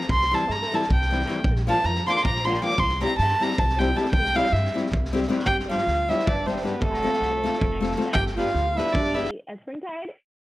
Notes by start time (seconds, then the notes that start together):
0.01 snare
0.09 C2 C6, kick
0.21 snare
0.31 E3 G3 C4 E4 A5, snare
0.49 G2 A#5, snare
0.62 snare
0.72 E3 G3 C4 E4 A5, snare
0.82 snare
0.90 C2 G5, kick
1.01 snare
1.10 E3 G3 C4 E4, snare
1.20 snare
1.27 E3 G3 C4 E4, snare
1.44 A#1, kick
1.56 snare
1.67 F3 A#3 D4 F4 A5, snare
1.84 F2 A#5, snare
1.95 snare
2.07 F3 A#3 D4 F4 C6 D6, snare
2.16 C6, snare
2.24 A#1 A#5, kick
2.35 snare
2.45 F3 A#3 D4 F4 C6, snare
2.54 snare
2.61 F3 A#3 D4 F4 D6, snare
2.70 snare
2.78 C2 C6, kick
2.89 snare
3.00 G3 C4 E4 G4 A#5, snare
3.18 G2 A5, snare
3.28 snare
3.40 G3 C4 E4 G4 A#5, snare
3.50 snare
3.58 C2 A5, kick
3.69 snare
3.79 G3 C4 E4 G4 G5, snare
3.95 G3 C4 E4 G4 A5, snare
4.05 snare
4.12 C2 G5, kick
4.25 snare
4.34 G3 C4 E4 G4 F5, snare
4.46 snare
4.52 G2 E5, snare
4.65 snare
4.74 G3 C4 E4 G4, snare
4.86 snare
4.92 C2, kick
5.05 snare
5.13 G3 C4 E4 G4, snare
5.22 snare
5.29 G3 C4 E4 G4, snare
5.39 snare
5.46 G1 G4 G5, kick
5.60 snare
5.69 G3 B3 D4 F4 G4 F5, snare
5.78 snare
5.87 D2, snare
6.08 G3 B3 D4 E4 G4 E5, snare
6.19 snare
6.26 G1 D4 D5, kick
6.46 G3 B3 C4 D4 G4 C5, snare
6.57 snare
6.63 G3 B3 D4 G4 B4, snare
6.80 F1 A3 A4, kick
6.94 snare
7.03 A3 C4 F4 A4, snare
7.13 snare
7.21 C2, snare
7.43 A3 C4 F4 A4, snare
7.53 snare
7.61 F1, kick
7.81 A3 C4 F4 A4, snare
7.91 snare
7.97 A3 C4 F4 A4, snare
8.13 G1 G4 G5, kick
8.26 snare
8.36 B3 D4 F4 G4 B4 F5, snare
8.46 snare
8.54 D2, snare
8.75 B3 D4 E4 G4 E5, snare
8.79 B4
8.87 snare
8.93 G1 D4 D5, kick
9.13 B3 D4 E4 G4 B4 E5, snare
9.24 snare